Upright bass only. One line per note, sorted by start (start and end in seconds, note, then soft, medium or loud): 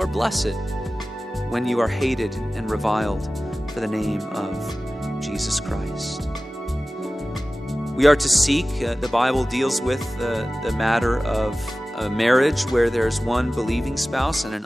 0.01 0.23 D2 medium
0.35 0.76 G1 medium
0.86 0.96 G1 medium
1.34 1.46 G1 medium
1.87 2.37 G2 medium
2.35 2.57 G1 medium
2.69 2.90 D2 medium
3.01 3.42 D2 medium
3.53 3.62 D2 medium
4.01 4.13 D2 medium
4.52 5.01 A1 medium
5.01 5.23 D2 medium
5.35 5.57 A1 loud
5.68 6.09 D2 medium
6.20 6.29 D2 medium
6.68 6.79 D2 medium
7.20 7.68 A1 medium
7.68 7.90 D2 medium
8.02 8.24 A1 medium
8.35 8.76 G1 medium
8.86 8.96 G1 medium
9.34 9.46 G1 medium
9.86 10.36 G2 medium
10.34 10.57 G1 medium
10.68 10.90 D2 medium
11.01 11.42 G1 medium
11.53 11.62 G1 medium
12.01 12.13 G1 medium
12.52 13.02 G2 medium
13.01 13.23 G1 medium
13.35 13.57 D2 medium
13.68 14.09 D2 medium
14.19 14.29 D2 medium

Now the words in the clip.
are blessed when you are hated and reviled for the name of Jesus Christ. We are to seek, uh, the Bible deals with the, the matter of a marriage where there's one believing spouse and an